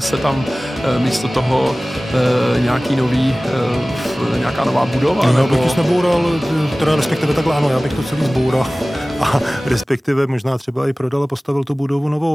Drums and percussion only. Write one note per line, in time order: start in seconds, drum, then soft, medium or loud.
0.02 crash medium
0.17 kick loud
0.17 crash medium
0.32 kick medium
0.32 crash medium
0.46 snare loud
0.46 crash medium
0.62 crash medium
0.76 kick loud
0.76 crash medium
0.91 kick medium
0.91 crash medium
1.06 snare loud
1.06 crash medium
1.21 crash medium
1.36 kick loud
1.36 crash medium
1.51 kick medium
1.51 crash medium
1.66 snare loud
1.66 crash loud
1.81 crash medium
1.95 kick loud
1.95 crash medium
2.10 kick medium
2.10 crash medium
2.26 snare loud
2.26 crash medium
2.40 crash medium
2.55 kick loud
2.55 crash medium
2.70 kick medium
2.70 crash medium
2.84 snare loud
2.84 crash medium
2.99 crash medium
3.14 kick loud
3.14 crash medium
3.29 kick medium
3.29 crash medium
3.44 snare loud
3.44 crash medium
3.60 crash medium
3.74 kick loud
3.74 crash medium
3.89 kick medium
3.89 crash medium
4.04 snare loud
4.04 crash medium
4.19 crash medium
4.34 kick loud
4.34 crash loud
4.49 kick medium
4.49 crash medium
4.64 snare loud
4.64 crash medium
4.79 crash medium
4.93 kick loud
4.93 crash medium
5.08 kick medium
5.08 crash medium
5.23 snare loud
5.23 crash medium
5.38 crash medium
5.53 kick loud
5.53 crash medium
5.68 kick medium
5.68 crash medium
5.83 snare loud
5.83 crash medium
5.97 crash medium
6.12 kick loud
6.12 crash medium
6.27 kick medium
6.27 crash medium
6.41 snare loud
6.41 crash medium
6.57 crash medium
6.72 kick loud
6.72 crash loud
6.87 kick medium
6.87 crash medium
7.01 snare loud
7.01 crash medium
7.16 crash medium
7.31 kick loud
7.31 crash medium
7.45 kick medium
7.45 crash medium
7.61 snare medium
7.76 snare loud
7.90 kick loud
7.90 open hi-hat medium
8.20 snare medium
8.20 open hi-hat medium
8.35 kick loud
8.50 open hi-hat medium
8.65 kick medium
8.80 snare loud
8.80 open hi-hat medium
8.95 kick loud
9.10 kick medium
9.10 open hi-hat medium
9.25 kick medium
9.40 snare loud
9.40 open hi-hat medium
9.70 kick loud
9.70 open hi-hat medium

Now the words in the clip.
se tam eh, místo toho nějaký nový, nějaká nová budova. No, nebo... Já bych to neboural, teda respektive takhle ano, já bych to celý zboural a respektive možná třeba i prodal a postavil tu budovu novou.